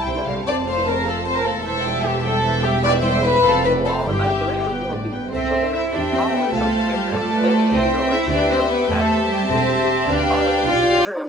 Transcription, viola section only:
0.05 0.25 G3 soft
0.05 0.25 C5 soft
0.26 0.47 G3 soft
0.26 0.45 C5 soft
0.46 0.66 C4 soft
0.46 0.66 C5 soft
0.66 0.87 A3 soft
0.66 0.87 A4 soft
0.86 1.07 C4 soft
0.86 1.07 C5 soft
1.06 1.27 A3 soft
1.06 1.27 A4 soft
1.27 1.45 C4 soft
1.27 1.45 C5 soft
1.47 1.66 A3 soft
1.47 1.66 A4 soft
1.65 1.84 E3 soft
1.65 1.84 C5 soft
1.86 2.06 G3 soft
1.86 2.06 E5 soft
2.05 2.25 E3 soft
2.05 2.25 C5 soft
2.25 2.45 G3 soft
2.25 2.44 E5 soft
2.43 2.62 E3 soft
2.43 2.62 C5 soft
2.64 2.84 G3 soft
2.64 2.84 E5 soft
2.83 3.02 E3 soft
2.83 3.02 C5 soft
3.03 3.23 G3 soft
3.03 3.24 E5 soft
3.23 3.44 E3 soft
3.23 3.42 C5 soft
3.44 3.63 C4 soft
3.44 3.63 C5 soft
3.64 3.85 A3 soft
3.64 3.85 A4 soft
3.85 4.06 C4 soft
3.85 4.05 C5 soft
4.06 4.26 E4 soft
4.06 4.26 C5 soft
4.27 4.49 C4 soft
4.27 4.49 G4 soft
4.49 4.70 E4 soft
4.49 4.70 C5 soft
4.70 4.90 B3 soft
4.70 4.90 B4 soft
4.91 5.13 D4 soft
4.91 5.13 G4 soft
5.12 5.34 B3 soft
5.12 5.33 B4 soft
5.34 5.91 A4 soft
5.34 6.50 C5 soft
5.95 6.54 G4 soft
6.53 7.72 F4 soft
6.53 7.12 C5 soft
7.13 7.32 A4 soft
7.33 7.52 B4 soft
7.52 7.70 C5 soft
7.72 8.30 E4 soft
7.72 8.29 C5 soft
8.31 8.89 G4 soft
8.31 8.90 B4 soft
8.89 9.49 G4 soft
8.89 9.50 C5 soft
9.51 9.70 A4 soft
9.51 10.08 C5 soft
9.70 9.87 G4 medium
9.89 11.05 G4 soft
10.08 10.67 B4 soft
10.67 11.05 D5 soft

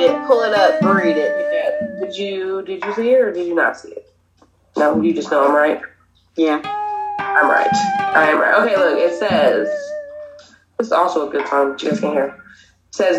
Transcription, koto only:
0.00 2.42 C4 medium
0.07 0.62 D4 medium
0.56 0.88 D#4 medium
0.82 3.25 D4 medium
6.64 6.93 G#4 medium
6.93 7.19 G4 medium
7.19 7.98 G4 medium
7.95 8.20 G4 medium
7.95 9.08 C6 soft
8.00 8.23 G5 soft
8.00 8.26 G#5 soft
8.07 8.82 D#5 soft
8.12 9.85 C5 soft
8.12 8.29 D5 soft
8.17 10.24 G4 soft
8.17 10.14 G#4 soft
8.23 8.82 D#4 medium
8.76 11.19 D4 medium

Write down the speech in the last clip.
it. Pull it up. Read it. Did you did you see it or did you not see it? No, you just know I'm right. Yeah. I'm right. I am right. Okay, look, it says this is also a good song that you guys can hear. Says